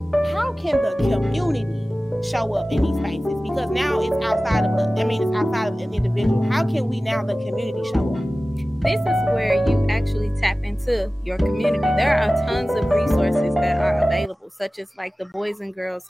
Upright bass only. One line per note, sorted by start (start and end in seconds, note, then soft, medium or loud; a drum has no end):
0.00 0.68 E2 medium
0.73 muted upright bass stroke soft
0.99 2.73 A1 medium
2.77 4.47 D2 medium
4.51 5.93 A2 medium
5.97 6.22 A#2 medium
6.24 7.91 A2 medium
7.94 8.77 D2 medium
8.82 9.63 A1 medium
9.67 11.34 G1 medium
11.39 12.50 D2 medium
12.54 12.80 E2 soft
12.82 13.09 D#2 medium
13.10 14.22 D2 medium